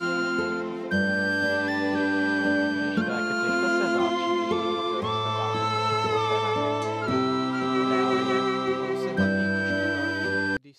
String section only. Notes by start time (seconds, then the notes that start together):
Already playing: A3 F4 C5
0.91 G4 B4
2.96 F4 C5
5.04 E4
7.10 G3 C5
9.19 D4 B4